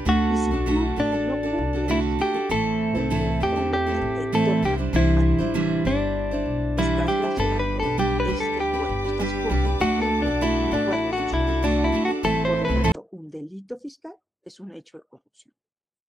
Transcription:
0.05 D2 D3 A3 D4 F#4 A4
0.51 B1 D4 F#4 A4
0.66 D3 A3 D4 F#4 A4
0.96 A1 A3 D4 F#4 A4
1.12 D4 F#4 A4
1.43 D4 F#4 A4
1.58 C2
1.73 D4 F#4 A4
1.88 D3 A3 D4 E4 F#4 A4
2.19 A3 D4 F#4 G4 A4
2.34 D4 F#4 A4
2.49 A1 A2 E3 A3 C4 E4 A4
2.95 C2 A3 C4 E4 A4
3.10 A2 E3 A3 C4 E4 A4
3.40 E2 A3 C4 E4 G4 A4
3.56 A3 C4 E4 A4
3.73 G4
3.86 A3 C4 E4 A4
4.01 A1
4.32 A2 E3 A3 C4 E4 A4
4.62 C2 G3 D4 E4 G4 C5
4.78 G3 D4 E4 C5
4.93 C2 C3 E3 G3 D4 E4 C5
5.38 A1 G3 D4 E4 C5
5.54 C3 E3 G3 D4 E4 C5
5.85 G1 G3 D4 E4 C5
6.31 G3 D4 E4 C5
6.46 B1
6.78 E3 G3 D4 E4 C5
7.07 G3 D4 E4 G4 C5
7.22 G3 D4 E4 C5
7.37 G1 G3 D4 G4 A4 B4 D5 G5 D6
7.59 B4
7.80 B1 A4 B4
7.84 D4 G4
7.98 G3 D4 G4 B4
8.20 B4
8.27 D2 G3 D4 G4 B4
8.40 A4
8.60 G4
8.73 D4 G4 B4
8.89 G1
9.04 D4 G4 B4
9.20 G3 D4 G4 B4
9.50 C2 G3 D4 G4 B4
9.65 D4 G4 B4
9.80 D2 D3 A3 D4 F#4 A4 F#5
10.02 A4
10.22 D4 A4
10.26 B1 D4 F#4
10.41 D3 A3 D4 E4 F#4 A4
10.71 A1 A3 D4 F#4 A4
10.93 E4
11.13 F#4
11.17 D4 F#4 A4
11.32 C2 E4
11.47 D4 F#4 A4
11.63 D3 A3 D4 F#4 A4
11.84 E4
11.92 A3 D4 F#4 A4
12.05 F#4 A4
12.10 D4
12.23 A1 A2 E3 A3 C4 E4 A4 C5 E5 C6
12.45 C5
12.65 A4 B4
12.69 C2 A3 C4 E4
12.84 A2 E3 A3 C4 E4 A4

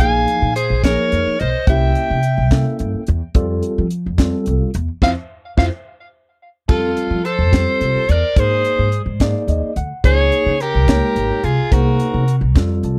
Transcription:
0.00 A#1 F3 A#3 D#4 G#4 F5 G#5
0.28 closed hi-hat
0.42 A#2
0.56 G#4 C5, closed hi-hat
0.70 A#1
0.84 F3 A#3 D#4 G#4 A#4 C#5, kick, snare, closed hi-hat
1.12 F2, closed hi-hat
1.26 muted upright bass stroke
1.39 B1 C5 D#5, closed hi-hat
1.67 C2 A#3 C#4 E4 G4 E5 G5, kick, closed hi-hat
1.95 closed hi-hat
2.10 C3
2.23 closed hi-hat
2.38 C2
2.51 A#3 C#4 E4 A4, kick, snare, closed hi-hat
2.79 G2, closed hi-hat
2.94 muted upright bass stroke
3.07 E2, closed hi-hat
3.35 F2 G3 C4 F4 A4, kick, closed hi-hat
3.63 closed hi-hat
3.78 F3
3.90 closed hi-hat
4.06 F2
4.18 G3 C4 F4 A4, kick, snare, closed hi-hat
4.46 C2, closed hi-hat
4.62 muted upright bass stroke
4.74 E2, closed hi-hat
5.02 F2 C4 E4 F4 C5 E5 F5, kick, snare
5.57 F2 C4 E4 F4 C5 E5 F5, kick, snare
6.68 F2 G3 C4 F4 A4, kick, crash
6.97 closed hi-hat
7.10 F3
7.25 A4 C5, closed hi-hat
7.39 F2
7.52 G3 C4 F4 G4, kick, snare, closed hi-hat
7.81 C2, closed hi-hat
7.95 muted upright bass stroke
8.09 E2 A#4 D5, closed hi-hat
8.36 G#2 A#3 D#4 G#4 C5, kick, closed hi-hat
8.65 closed hi-hat
8.79 G#2
8.92 closed hi-hat
9.06 G#2
9.20 A#3 D#4 G#4 D5, kick, snare, closed hi-hat
9.48 D#2 D#5, closed hi-hat
9.63 muted upright bass stroke
9.76 D2 F#5, closed hi-hat
10.04 C#2 A#3 D#4 G#4 C#5, kick, closed hi-hat
10.32 closed hi-hat
10.46 C#3
10.60 G4 A#4, closed hi-hat
10.75 C#2
10.88 G#3 A#3 D#4 C#5, kick, snare, closed hi-hat
11.16 G#1, closed hi-hat
11.30 muted upright bass stroke
11.44 C2 F4 G#4, closed hi-hat
11.71 C2 A#3 D#4 F#4 G#4 A#4 C5, kick, closed hi-hat
12.00 closed hi-hat
12.14 C3
12.28 closed hi-hat
12.41 C2
12.55 F2 G3 C4 F4 A4, kick, snare, closed hi-hat
12.83 C2 A5, closed hi-hat

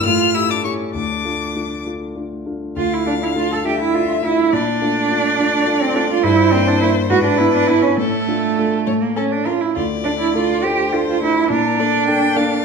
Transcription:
0.04 A2 F4 F6
0.34 A3 E4 G4 E6
0.49 D4 D6
0.64 A3 C#4 E4 G4 C#6
0.94 D2 D4 D6
1.24 A3 D4 F4
1.55 A3 D4 F4
1.86 A3 D4 F4
2.15 A3 D4 F4
2.46 A3 D4 F4
2.76 D2 F4 F5
2.93 E4
3.06 A3 D4 F4
3.22 E4
3.35 A3 D4 F4
3.52 A4
3.64 A3 D4 F4 G4 E5
3.81 E4
3.94 A3 D4 F4
4.09 F4
4.23 A3 D4 E4 F4
4.53 A#2 D4 D5
4.81 A3 D4 F4
5.10 A3 D4 F4
5.39 A3 D4 F4
5.67 A3 D4 F4
5.81 C4
5.95 A3 D4 F4
6.10 F4
6.23 G2 E4 C5
6.52 A#3 C4 D4 E4
6.67 D4
6.80 A#3 D4 E4
7.10 G#2 F#4 B4
7.24 D4
7.38 B3 D4 E4
7.53 D4
7.67 B3 D4 E4
7.82 C#4
7.97 A2 A3 A4
8.27 A3 D4 F4
8.57 A3 D4 F4
8.87 A2 C#5
9.02 A#3
9.16 A3 C#4 A4
9.32 D4
9.45 A3 C#4 F4 A4 A#4
9.61 E4
9.75 D2 F4 D5
10.04 A3 D4 A4
10.19 E4
10.34 A3 D4 F4 A4
10.63 A3 D4 G4 A4 C5
10.93 A3 D4 F4 A4
11.09 F4
11.21 A3 D4 E4 A4
11.50 A#2 D4 A#4
11.78 A#3 D4 A4 D5
12.07 A#3 D4 A4 G5
12.36 A#3 D4 A4 F5

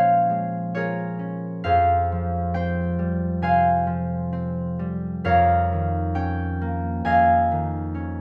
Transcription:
Already playing: A#2 F3 G#3 A#3 C#4 F4 C5 C#5 F5 G#5 A#5
0.30 G#3
0.75 F4 G#4 A#4 C#5
1.19 C#4
1.64 F2 G#4 C5 F5
2.12 F3
2.54 C4 C5 G5
2.99 G3
3.42 C3 C5 F5 G#5
3.87 F3
4.33 C4
4.79 G3
5.24 F2 A#4 C#5 F5
5.72 D#3
6.15 C#4 G5
6.61 A#3
7.05 F2 D#5 F5 G#5
7.51 D#3
7.94 C#4

